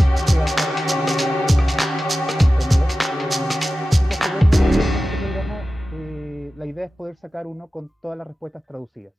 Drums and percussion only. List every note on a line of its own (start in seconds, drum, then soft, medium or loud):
0.17 shekere soft
0.28 kick medium
0.28 shekere loud
0.47 closed hi-hat soft
0.47 shekere soft
0.58 clap loud
0.58 closed hi-hat medium
0.58 shekere medium
0.77 closed hi-hat soft
0.88 shekere medium
1.07 cross-stick soft
1.07 closed hi-hat medium
1.07 shekere soft
1.19 closed hi-hat medium
1.19 shekere medium
1.49 kick loud
1.49 shekere loud
1.59 cross-stick soft
1.68 closed hi-hat medium
1.68 shekere soft
1.80 clap loud
1.80 closed hi-hat medium
1.80 shekere soft
1.99 closed hi-hat soft
2.10 shekere loud
2.29 cross-stick soft
2.29 closed hi-hat soft
2.29 shekere soft
2.40 kick loud
2.40 closed hi-hat medium
2.40 shekere medium
2.61 shekere soft
2.71 kick medium
2.71 shekere loud
2.89 closed hi-hat soft
2.89 shekere soft
3.01 clap loud
3.01 closed hi-hat medium
3.01 shekere medium
3.20 closed hi-hat soft
3.32 shekere medium
3.50 cross-stick soft
3.50 closed hi-hat medium
3.50 shekere soft
3.61 closed hi-hat medium
3.61 shekere medium
3.92 kick medium
3.92 shekere medium
4.11 closed hi-hat soft
4.11 shekere soft
4.22 clap loud
4.22 closed hi-hat medium
4.22 shekere medium
4.41 kick loud
4.41 closed hi-hat soft
4.52 kick loud
4.52 crash medium
4.52 shekere loud
4.72 shekere soft